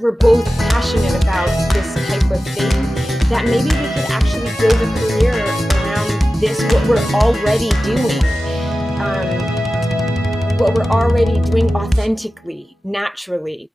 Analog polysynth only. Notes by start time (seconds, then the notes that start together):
0.20 E3 G#3 B3 D#4 G#4
0.58 E3 G#3 B3 G#4
1.08 E3 G#3 B3 D#4 G#4
1.45 E3 G#3 B3 G#4 E5
1.83 E3 G#3 B3 D#4 G#4
2.20 E3 G3 B3 C4 G4
2.58 E3 G3 C4 G4
3.08 E3 G3 B3 C4 G4
3.46 E3 G3 C4 G4
3.84 E3 G3 B3 C4 G4
4.21 E3 G#3 A3 C#4 G#4
4.58 E3 A3 C#4 G#5
5.08 E3 G#3 A3 C#4 G#4
5.45 E3 A3 C#4 G#5
5.83 E3 G#3 A3 C#4 G#4
6.21 E3 G#3 B3 C#4 G#4
6.58 E3 G#3 B3 C#4 G#4
7.08 E3 G#3 B3 C#4 G#4
7.70 E3 G#3 B3 C#4 F#4
7.96 E3 G#3 B3 C#4 G#4
8.08 E3 G#3 B3 C#4 G#4
8.20 E3 G#3 B3 G#4 B4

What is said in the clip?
we're both passionate about this type of thing that maybe we could actually build a career around this what we're already doing um what we're already doing authentically naturally.